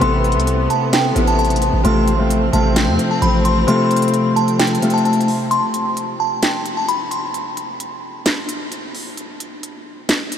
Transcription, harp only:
0.00 C3 B3 E4 A4
1.15 C3 B3 E4 A4
1.83 C3 A3 F4 A4
2.18 C3 A3 F4 A4
2.52 C3 A3 F4 A4
3.67 C3 A3 F4 A4
4.81 C3 A3 F4 A4

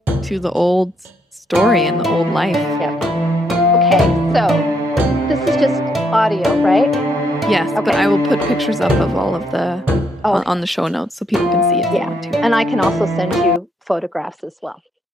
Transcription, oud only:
1.55 F4
2.04 E4
2.54 D4
3.02 E4
3.50 F4
3.92 D4
3.99 E4
4.49 D4
4.97 C4
5.47 D4
5.95 E4
6.45 D4
6.93 C4
7.42 E4
7.93 D4
8.82 D4
8.90 C4
11.34 F4
11.83 E4
12.33 D4
12.83 E4
13.33 F4

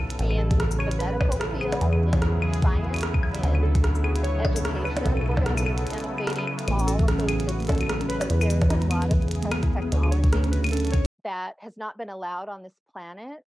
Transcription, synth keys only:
0.38 A4
0.79 C#5
0.99 B4
1.39 A4
1.60 G#4
3.63 A4
4.03 G#4
4.23 C#5
4.84 B4
5.04 A4
6.87 A4
7.27 G#4
7.48 F#4
7.68 A4
8.08 B4
10.11 C#5
10.51 B4
10.71 A4
10.92 C#5

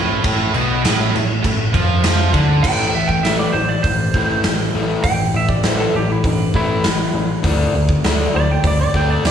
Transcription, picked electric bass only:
Already playing: A1
0.24 A1
0.55 B1
0.85 A1
1.16 A1
1.45 A1
1.74 F2
2.05 F2
2.34 D2
2.64 A1
2.95 A1
3.25 A1
3.54 A1
3.84 A1
4.14 A1
4.45 A1
4.75 A1
5.04 A1
5.34 A1
5.64 A1
5.95 A1
6.24 A1
6.54 A1
6.86 A1
7.14 A1
7.44 D2
7.74 D2
8.05 D2
8.35 D2
8.64 D2
8.94 D2
9.24 D2

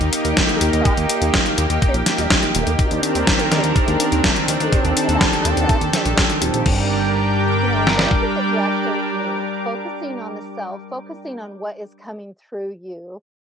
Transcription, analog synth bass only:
0.01 D#2
0.25 D#2
0.61 D#2
0.73 D#2
0.97 D#2
1.22 D#2
1.58 D#2
1.70 D#2
1.94 A#1
2.18 D#1
2.55 D#1
2.67 D#2
2.91 D#2
3.15 D#2
3.52 D#2
3.64 D#2
3.88 D#2
4.12 D#2
4.48 D#2
4.60 D#2
4.85 D#2
5.09 D#2
5.45 D#2
5.57 D#2
5.81 D#2
6.05 A#1
6.42 D#1
6.54 A#1
6.66 G1

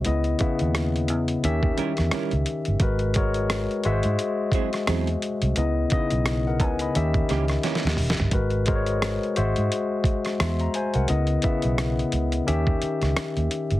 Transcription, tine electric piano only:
0.05 C#3 B3 E4 D#5
0.40 C#3 B3 E4 E5
1.43 D#3 C#4 G4 E5
2.81 G#3 F#4 A#4 B4
3.16 G#3 F#4 A#4 C#5
3.85 G#3 F#4 B4 E5
3.92 C5
5.57 C#3 B3 E4 D#5
5.91 C#3 B3 D#4 D#5
5.99 E4
6.47 A#4 F#5
6.61 B4 G#5
6.81 D#5 B5
6.95 D#3 C#4 G4 E5
8.33 G#3 F#4 A#4 B4
8.67 G#3 F#4 A#4 C5
8.76 C#5
9.36 G#3 F#4 C5 E5
10.41 E5 C6
10.61 A#5
10.75 C5 G#5
10.95 A#4 F#5
11.08 C#3 B3 E4 D#5
11.43 C#3 B3 E4 E5
12.46 D#3 C#4 G4 E5

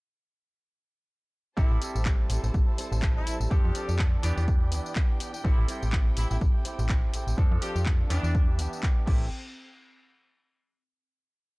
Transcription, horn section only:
1.58 E4
3.16 E4
3.51 G4
5.45 E4
6.17 E4
6.31 E4
7.62 G4
8.10 D4

